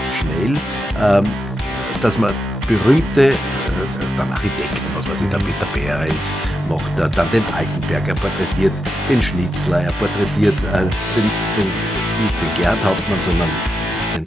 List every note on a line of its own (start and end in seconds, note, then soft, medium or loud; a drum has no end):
0.00 0.19 C3 medium
0.00 0.19 G3 medium
0.00 0.19 C4 medium
0.21 0.43 C2 medium
0.21 0.53 C3 medium
0.21 0.52 G3 medium
0.21 kick medium
0.21 open hi-hat soft
0.55 0.78 C2 medium
0.55 0.88 C3 medium
0.55 0.88 G3 medium
0.55 0.89 C4 medium
0.55 snare medium
0.55 open hi-hat medium
0.90 1.12 C2 medium
0.90 1.22 C3 medium
0.90 1.22 G3 medium
0.90 kick medium
0.90 open hi-hat soft
1.25 1.48 C2 medium
1.25 1.56 C3 medium
1.25 1.56 G3 medium
1.25 open hi-hat medium
1.59 1.81 C2 medium
1.59 1.92 C3 medium
1.59 1.92 G3 loud
1.59 1.93 C4 medium
1.59 kick medium
1.59 open hi-hat medium
1.93 2.16 C2 medium
1.93 2.25 C3 medium
1.93 2.25 G3 medium
1.93 snare loud
1.93 open hi-hat medium
2.29 2.51 C2 medium
2.29 2.60 C3 medium
2.29 2.60 G3 medium
2.29 open hi-hat soft
2.63 2.85 C2 medium
2.63 2.96 C3 medium
2.63 2.96 G3 medium
2.63 2.96 C4 loud
2.63 kick loud
2.63 open hi-hat medium
2.97 3.20 C2 medium
2.97 3.29 C3 medium
2.97 3.29 G3 medium
2.97 kick medium
2.97 open hi-hat medium
3.31 3.54 C2 medium
3.31 3.64 C3 medium
3.31 3.64 G3 medium
3.31 3.65 C4 medium
3.31 snare loud
3.31 open hi-hat medium
3.66 3.89 C2 medium
3.66 3.98 C3 medium
3.66 3.98 G3 medium
3.66 kick medium
3.66 snare soft
3.66 open hi-hat medium
4.01 4.23 C2 medium
4.01 4.33 C3 medium
4.01 4.33 G3 medium
4.01 open hi-hat medium
4.36 4.58 C2 medium
4.36 4.68 C3 medium
4.36 4.69 G3 medium
4.36 4.69 C4 medium
4.36 kick medium
4.36 open hi-hat medium
4.70 4.92 C2 medium
4.70 5.02 C3 medium
4.70 5.02 G3 medium
4.70 snare loud
4.70 open hi-hat medium
5.05 5.27 C2 medium
5.05 5.37 C3 medium
5.05 5.37 G3 medium
5.05 open hi-hat soft
5.40 5.62 G1 medium
5.40 5.73 G2 medium
5.40 5.73 D3 medium
5.40 5.73 G3 medium
5.40 kick loud
5.40 open hi-hat medium
5.75 5.97 G1 medium
5.75 6.06 G2 medium
5.75 6.06 D3 medium
5.75 kick medium
5.75 open hi-hat soft
6.10 6.31 G1 medium
6.10 6.42 G2 medium
6.10 6.42 D3 medium
6.10 6.42 G3 loud
6.10 snare medium
6.10 open hi-hat medium
6.44 6.66 G1 medium
6.44 6.75 G2 medium
6.44 6.75 D3 medium
6.44 kick medium
6.44 open hi-hat soft
6.78 7.00 G1 medium
6.78 7.10 G2 medium
6.78 7.10 D3 medium
6.78 open hi-hat medium
7.13 7.35 G1 medium
7.13 7.46 G2 medium
7.13 7.46 D3 medium
7.13 7.46 G3 medium
7.13 kick medium
7.13 open hi-hat soft
7.47 7.69 G1 medium
7.47 7.79 G2 medium
7.47 7.79 D3 medium
7.47 snare loud
7.47 open hi-hat medium
7.82 8.04 G1 medium
7.82 8.13 G2 medium
7.82 8.13 D3 medium
7.82 open hi-hat soft
8.16 8.39 G1 medium
8.16 8.49 G2 medium
8.16 8.49 D3 medium
8.16 8.50 G3 medium
8.16 kick loud
8.16 open hi-hat medium
8.51 8.73 G1 medium
8.51 8.82 G2 medium
8.51 8.82 D3 medium
8.51 kick medium
8.51 open hi-hat soft
8.85 9.07 G1 medium
8.85 9.18 G2 medium
8.85 9.18 D3 medium
8.85 9.19 G3 loud
8.85 snare medium
8.85 open hi-hat medium
9.20 9.42 G1 medium
9.20 9.51 G2 medium
9.20 9.51 D3 medium
9.20 kick medium
9.20 open hi-hat medium
9.54 9.76 G1 medium
9.54 9.85 G2 medium
9.54 9.85 D3 medium
9.54 open hi-hat medium
9.89 10.11 G1 medium
9.89 10.21 G2 medium
9.89 10.21 D3 medium
9.89 10.22 G3 medium
9.89 kick medium
9.89 open hi-hat medium
10.23 10.45 G1 medium
10.23 10.54 G2 medium
10.23 10.54 D3 medium
10.23 snare medium
10.43 snare medium
10.58 10.80 G#1 medium
10.58 10.89 G2 medium
10.58 10.89 D3 medium
10.58 kick medium
10.75 floor tom medium
10.92 11.15 A1 loud
10.92 11.26 A2 medium
10.92 11.26 E3 loud
10.92 11.27 A3 loud
10.92 kick loud
10.92 crash loud
10.92 crash medium
11.11 snare soft
11.26 11.49 A1 medium
11.26 11.61 A2 medium
11.26 11.62 E3 medium
11.26 11.62 A3 medium
11.60 11.83 A1 medium
11.60 11.94 A2 loud
11.60 11.95 E3 loud
11.60 11.96 A3 loud
11.60 snare loud
11.60 crash medium
11.95 12.18 A1 medium
11.95 12.28 A2 medium
11.95 12.28 E3 medium
11.95 12.30 A3 loud
12.29 12.52 E2 medium
12.29 12.62 A2 medium
12.29 12.63 E3 loud
12.29 12.64 A3 loud
12.29 kick loud
12.29 crash medium
12.63 12.86 A1 medium
12.63 12.95 A2 medium
12.63 12.96 E3 medium
12.63 12.98 A3 loud
12.63 kick medium
12.96 13.20 E1 loud
12.96 13.30 A2 loud
12.96 13.31 E3 medium
12.96 13.32 A3 loud
12.96 snare loud
12.96 crash medium
13.31 13.55 A1 medium
13.31 13.64 A2 medium
13.31 13.64 E3 medium
13.31 13.65 A3 medium
13.31 kick medium
13.65 13.88 A1 loud
13.65 13.98 A2 medium
13.65 13.99 E3 medium
13.65 14.00 A3 loud
13.65 kick loud
13.65 crash medium
13.99 14.16 A1 medium
13.99 14.16 A2 medium
13.99 14.16 E3 medium
13.99 14.16 A3 medium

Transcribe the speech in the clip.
schnell, ähm, dass man berühmte, äh, dann Architekten, was weiß ich, mhm. der Peter Behrens macht er, dann den Altenberg, er porträtiert den Schnitzler, er porträtiert äh, den, den, nicht den Gerhard Hauptmann, sondern den